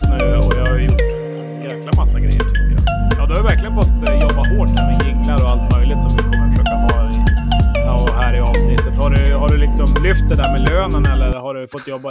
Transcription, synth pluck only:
X:1
M:4/4
L:1/16
Q:"Swing 16ths" 1/4=127
K:Gm
V:1 name="Synth pluck"
f d2 z4 z B6 z2 | z8 f2 z6 | z2 d d z4 f4 z4 | z8 f2 z4 z f- |
f d2 z4 z B6 z2 | z8 f2 z6 |]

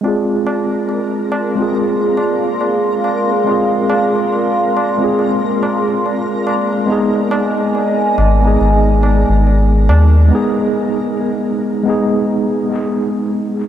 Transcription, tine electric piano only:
X:1
M:4/4
L:1/16
Q:"Swing 16ths" 1/4=70
K:Fm
V:1 name="Tine electric piano"
[A,CFA]6- [A,CFA] [A,CFA]8- [A,CFA] | [A,CFA]6- [A,CFA] [A,CFA]8- [A,CFA] | [A,_CEA]6- [A,CEA] [A,CEA]8- [A,CEA] | [A,_CEA]6- [A,CEA] [A,CEA]8- [A,CEA] |]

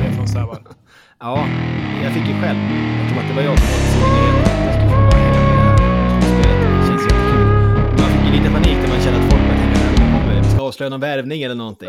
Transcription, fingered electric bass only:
X:1
M:4/4
L:1/16
Q:1/4=68
K:C#m
V:1 name="Fingered electric bass" clef=bass
z16 | C,,,4 G,,, C,,, C,,, C,,,2 C,,, B,,,3 F,,,2 z | B,,, C,,,2 C,,, C,,,3 F,,,3 C,,,3 D,,, C,,,2 |]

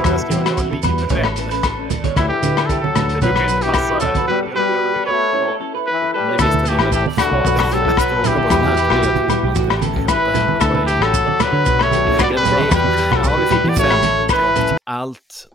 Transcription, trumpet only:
X:1
M:4/4
L:1/16
Q:"Swing 16ths" 1/4=114
K:D
V:1 name="Trumpet"
E6 z8 z2 | E G3 A A3 B3 G3 A2 | B2 B4 c4 z2 B2 B2 | A2 G2 G2 F4 A2 B2 G2- |
G8- G2 z2 B4 | A2 G A3 B3 c3 d B3 | B3 A B3 d c4 B4 |]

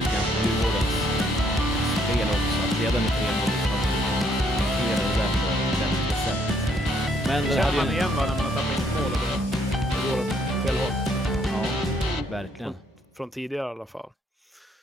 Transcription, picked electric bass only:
X:1
M:4/4
L:1/8
Q:1/4=158
K:Dmix
V:1 name="Picked electric bass" clef=bass
D,,, D,,, D,,, D,,, D,,, D,,, D,,, D,,, | D,,, D,,, G,,, C,, D,,,2 A,,,2 | C,, C,, C,, C,, C,, C,, C,, C,, | C,, C,, E,,, A,,, C,,2 G,,,2 |
z2 D,,, D,,, D,,,2 D,,, D,,, | D,,, D,,, D,,, D,,, D,,, D,,, D,,,2 | C,,2 C,, C,, C,,2 C,, C,, | C,, C,, C,, C,, C,, C,, E,,, D,,, |
z8 |]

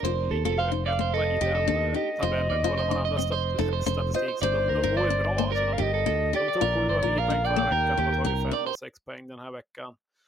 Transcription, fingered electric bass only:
X:1
M:4/4
L:1/16
Q:1/4=109
K:Fmix
V:1 name="Fingered electric bass" clef=bass
F,,,2 E,, F,,,6- F,,, F,,,2 E,,2 z2 | F,,,2 E,, F,,,6- F,,, F,,,2 F,,,2 z2 | G,,,2 D,, G,,,6- G,,, G,,,2 D,,2 z2 | B,,,2 G,,, B,,,4- B,,, E,,2 E,,2 C,,2 z2 |]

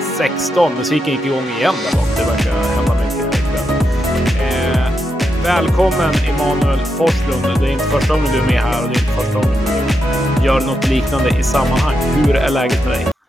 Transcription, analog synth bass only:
X:1
M:4/4
L:1/16
Q:1/4=128
K:C#dor
V:1 name="Analog synth bass" clef=bass
z16 | C,,2 C,,3 C,,3 C,,2 z2 C,,3 C,, | E,,,2 E,,,3 E,,,3 E,,,2 z2 E,,3 E,, | F,,,2 F,,,3 F,,,3 F,,,2 z2 F,,3 F,, |
G,,,2 G,,,3 G,,,3 G,,,2 z3 G,,3 | C,,2 C,,3 C,,3 C,,2 z2 C,,3 C,, | E,,,2 E,,,3 E,,,3 E,,,2 z2 E,,3 E,, |]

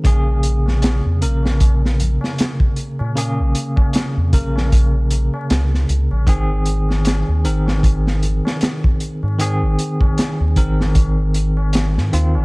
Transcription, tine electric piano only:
X:1
M:4/4
L:1/16
Q:"Swing 16ths" 1/4=77
K:Abmix
V:1 name="Tine electric piano"
[D,B,A]6 [D,B,B] z8 z | [D,B,A]6 [D,B,B] z8 z | [E,CA]6 [E,CB] z8 z | [E,CA]6 [E,CB] z6 z [E,CF]2 |]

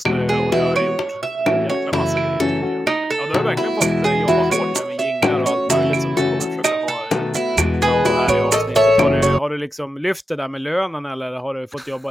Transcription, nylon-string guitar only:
X:1
M:4/4
L:1/8
Q:1/4=128
K:E
V:1 name="Nylon-string guitar"
[E,,B,,E,G,B,F]2 [E,,B,,E,G,B,F] [E,G,B,F] z2 [A,,E,A,CF] [A,CF] | [F,,C,E,A,CF]2 [F,,C,E,A,CF] [E,A,CF] z2 [B,,D,A,B,F] [A,B,F] | [E,,B,,E,G,B,F]2 [E,,B,,E,G,B,F] [E,G,B,F] z2 [A,,E,A,CF] [A,CF] | [F,,C,E,A,CF]2 [F,,C,E,A,CF] [E,A,CF] z2 [B,,D,A,B,F] [A,B,F] |
[B,,E,G,B,F]2 [B,,E,G,B,F] [G,B,F] z2 [E,A,CF] [A,CF] |]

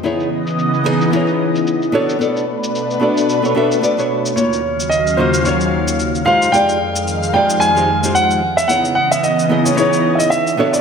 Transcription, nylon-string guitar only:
X:1
M:4/4
L:1/16
Q:"Swing 16ths" 1/4=111
K:Db
V:1 name="Nylon-string guitar"
[_CE_FAd]2 z4 [CEFAe]2 [CEFAd]6 [=B,=D^F=A^c]2 | [=B,=D^F=A=d]2 z4 [B,DFAd]3 [B,DFA^c] [B,DFA_f]2 [B,D^FAd] [B,DFAc]3 | [B,EFGd]2 z4 [B,EFGe]2 [B,EFGd]6 [A,EF=Gc]2 | [A,EF=G=d]2 z4 [A,EFGd]3 [A,EFGc] z [A,EFGc]3 z2 |
[_CE_FAd]2 z4 [CEFAe]2 [CEFAd]6 [=B,=D^F=A^c]2 |]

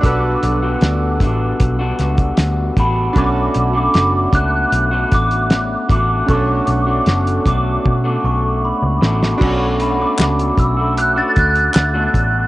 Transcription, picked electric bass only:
X:1
M:4/4
L:1/16
Q:1/4=77
K:Bm
V:1 name="Picked electric bass" clef=bass
B,,,2 B,,,2 D,,2 A,,,2 B,,,2 C,,2 D,,2 A,,,2 | B,,,2 B,,,2 F,,,2 C,,2 B,,,2 A,,,4 A,,,2 | B,,,2 B,,,2 F,,,2 B,,,2 B,,2 B,,,3 C,, A,,,2 | B,,,4 C,,2 B,,,4 D,,2 D,,2 A,,,2 |]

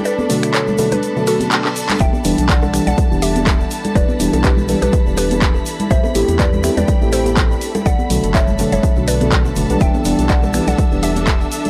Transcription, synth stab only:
X:1
M:4/4
L:1/16
Q:"Swing 16ths" 1/4=123
K:Em
V:1 name="Synth stab" clef=bass
z2 [B,,D,F,A,]4 [B,,D,F,A,] z2 [B,,D,F,A,]6- [B,,D,F,A,] | z2 [E,G,B,D]4 [E,G,B,D] z2 [E,G,B,D]6- [E,G,B,D]- | [E,G,B,D]2 [E,G,B,D]4 [E,G,B,D] z2 [E,G,B,D]6- [E,G,B,D] | z2 [A,CEG]4 [A,CEG] z2 [A,CEG]6- [A,CEG] |
z2 [B,,D,F,A,]4 [B,,D,F,A,] z2 [B,,D,F,A,]2 [B,,D,F,A,]3 [B,,D,F,A,] [E,G,B,D]- | [E,G,B,D]2 [E,G,B,D]4 [E,G,B,D] z2 [E,G,B,D]6- [E,G,B,D] |]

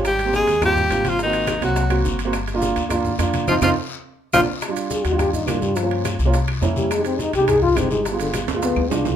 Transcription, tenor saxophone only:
X:1
M:4/4
L:1/8
Q:1/4=210
K:Gphr
V:1 name="Tenor saxophone"
G2 A2 G3 F | E3 _G3 z2 | z8 | F F z4 F z |
z8 | z8 | z8 | z8 |]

